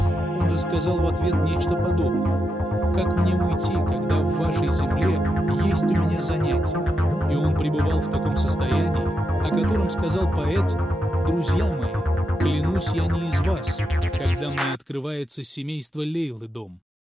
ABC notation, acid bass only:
X:1
M:4/4
L:1/16
Q:1/4=130
K:Fm
V:1 name="Acid bass" clef=bass
F,, F,, z _G,, F,, z F,, A,, E,, F,, F,, G,, F,, F,, F,, A,, | F,, F,, z _G,, F,, z F,, A,, E,, F,, F,, G,, F,, F,, F,, A,, | F,, F,, z _G,, F,, z F,, A,, E,, F,, F,, G,, F,, F,, F,, A,, | F,, F,, z _G,, F,, z F,, A,, E,, F,, F, E,, F,, A, F,, A, |
F,, F,, z _G,, E,, z F,, A,, E,, F,, F,, G,, F,, F,, F,, A,, | F,, F,, z _G,, E,, z F,, A,, E,, F,, F,, G,, F,, F,, F,, A,, | F,, F,, z _G,, E,, z F,, A,, E,, F,, F,, G,, F,, F,, F,, A,, | F,, F,, z _G,, E,, z F,, A,, E,, F,, F,, F,, z4 |]